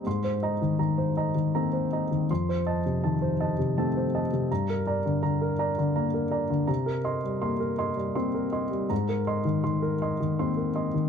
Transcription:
<<
  \new Staff \with { instrumentName = "Grand piano" } { \time 3/4 \key aes \lydian \tempo 4 = 81 c'''16 c''16 <ees'' bes''>16 ees16 bes''16 c''16 <ees'' bes''>16 ees16 bes''16 c''16 <ees'' bes''>16 ees16 | c'''16 c''16 <ees'' a''>16 c16 a''16 c''16 <ees'' a''>16 c16 a''16 c''16 <ees'' a''>16 c16 | bes''16 bes'16 <d'' bes''>16 d16 bes''16 bes'16 <d'' bes''>16 d16 bes''16 bes'16 <d'' bes''>16 d16 | bes''16 bes'16 <ees'' c'''>16 g16 c'''16 bes'16 <ees'' c'''>16 g16 c'''16 bes'16 <ees'' c'''>16 g16 |
bes''16 bes'16 <ees'' c'''>16 ees16 c'''16 bes'16 <ees'' c'''>16 ees16 c'''16 bes'16 <ees'' c'''>16 ees16 | }
  \new Staff \with { instrumentName = "Grand piano" } { \time 3/4 \key aes \lydian aes,4 ees4 <bes c'>4 | f,4 ees4 <a c'>4 | g,4 d4 bes4 | c4 bes4 <bes c'>4 |
aes,4 ees4 <bes c'>4 | }
>>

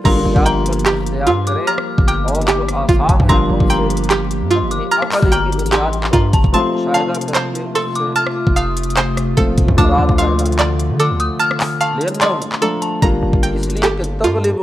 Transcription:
<<
  \new Staff \with { instrumentName = "Synth bell" } { \time 4/4 \key g \minor \tempo 4 = 148 c'''4 bes''4 r4 c'''8 d'''8 | f'''4 d'''2 r4 | c'''4 bes''4 r4 c'''8 d'''8 | f'''4 bes''4 c'''4 bes''8 a''8 |
c'''4 a''4 r4 c'''8 d'''8 | f'''4 ees'''2 r4 | d'''4 c'''4 r4 d'''8 ees'''8 | f'''4 a''4 c'''4 bes''8 a''8 |
r1 | }
  \new Staff \with { instrumentName = "Synth pluck" } { \time 4/4 \key g \minor bes''4 g''4 g'4 f'4 | bes''4 g''4 g'4 f'4 | bes''4 g''4 g'4 f'4 | bes''4 g''4 g'4 f'4 |
a''4 f''4 c''4 a'4 | a''4 f''4 c''4 a'4 | a''4 f''4 d''4 a'4 | a''4 f''4 d''4 a'4 |
bes''4 g''4 g'4 f'4 | }
  \new Staff \with { instrumentName = "Grand piano" } { \time 4/4 \key g \minor <g bes d' f'>1~ | <g bes d' f'>1 | <g bes d' f'>1~ | <g bes d' f'>1 |
<f a c' f'>1~ | <f a c' f'>2. <f a c' f'>4 | <f a d' f'>1~ | <f a d' f'>2. <f a d' f'>4 |
<g bes d' f'>1 | }
  \new Staff \with { instrumentName = "Ambient pad" } { \time 4/4 \key g \minor << { <bes g'>1~ | <bes g'>1~ | <bes g'>1~ | <bes g'>1 |
<a f'>1~ | <a f'>1~ | <a f'>1~ | <a f'>1 |
r1 | } \\ { f1~ | f1~ | f1~ | f1 |
c1~ | c1 | d1~ | d1 |
r1 | } >> }
  \new Staff \with { instrumentName = "808-style bass" } { \clef bass \time 4/4 \key g \minor g,,8 g,,16 g,,2~ g,,16 g,8. r16 | r8. g,,2~ g,,16 g,,8 g,,16 g,16 | g,,8 g,,16 g,,2 g,8 g,,8 r16 | r8. g,,4 a,,4~ a,,16 g,8 g,,16 f,,16 |
r1 | r8. f,,2~ f,,16 f,,8 f,,16 f,16 | d,8 d,16 d,2 d8 d,8 r16 | r1 |
g,,8 g,,16 g,,2~ g,,16 g,8. r16 | }
  \new DrumStaff \with { instrumentName = "Drums" } \drummode { \time 4/4 <cymc hh bd>8. bd16 \tuplet 3/2 { hh16 r16 r16 hh16 hh16 hh16 } <hc hh>8 hh8 hh8 hh8 | hh16 ss8 bd16 \tuplet 3/2 { hh16 r16 r16 hh16 hh16 hh16 } <hc hh>8 <hh ss>8 <hh bd>8 <hh bd>16 bd16 | <hh bd>8. bd16 \tuplet 3/2 { hh16 r16 r16 hh16 hh16 hh16 } <hc hh>8 hh8 hh8 hh8 | hh16 ss16 <hc hho>16 bd16 \tuplet 3/2 { hh16 r16 r16 hh16 hh16 hh16 } <hc hh>8 hh16 hc16 <hh bd>8 <hh bd>16 bd16 |
hh4 \tuplet 3/2 { hh16 r16 r16 hh16 hh16 hh16 } <hc hh>8 hh8 hh8 hh8 | hh16 ss8 bd16 \tuplet 3/2 { hh16 r16 r16 hh16 hh16 hh16 } <hc hh>8 <hh ss>8 <hh bd>8 <hh bd>16 bd16 | <hh bd>8. bd16 \tuplet 3/2 { hh16 r16 r16 hh16 hh16 hh16 } <hc hh>8 hh8 hh8 hh8 | hh16 ss16 <hc hho>8 \tuplet 3/2 { hh16 r16 r16 hh16 hh16 hh16 } <hc hh>8 hh16 hc16 hh8 hh8 |
<hh bd>8. bd16 \tuplet 3/2 { hh16 r16 r16 hh16 hh16 hh16 } <hc hh>8 hh8 hh8 hh8 | }
>>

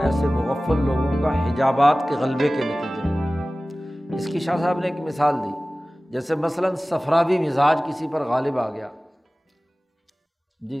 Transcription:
<<
  \new Staff \with { instrumentName = "Analog synth pad" } { \time 4/4 \key a \minor \tempo 4 = 70 << { d'''1 | r1 | r1 | } \\ { <c'' f'' a''>2.~ <c'' f'' a''>8 <b' e'' g''>8 | r1 | r1 | } >> }
  \new Staff \with { instrumentName = "Clean electric guitar" } { \time 4/4 \key a \minor r2 r8. <e' c''>16 <f' d''>16 <c' a'>8 r16 | r1 | r2 r8. <g e'>16 <b g'>16 <d' b'>8 <f' d''>16 | }
  \new Staff \with { instrumentName = "FM electric piano" } { \time 4/4 \key a \minor <f a c' d' a'>8 r16 <f a c' d' a'>8 <f a c' d' a'>4. r8. <e g b d' g'>8~ | <e g b d' g'>8 r16 <e g b d' g'>8 <e g b d' a'>4. r4 r16 | <e a b c' g'>8 r16 <e a b c' g'>8 <e a b c' e'>4. r16 <f g b d' fis' g'>8. r16 | }
  \new Staff \with { instrumentName = "Fingered electric bass" } { \clef bass \time 4/4 \key a \minor d,8 r16 c,16 d,8 e,16 r4. r16 e,8 | r1 | r1 | }
>>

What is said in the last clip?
ایسے مغفل لوگوں کا حجابات کے غلبے کے نتیجے میں۔ اس کی شاہ صاحب نے ایک مثال دی، جیسے مثلاً سفراوی مزاج کسی پر غالب آ گیا۔ جی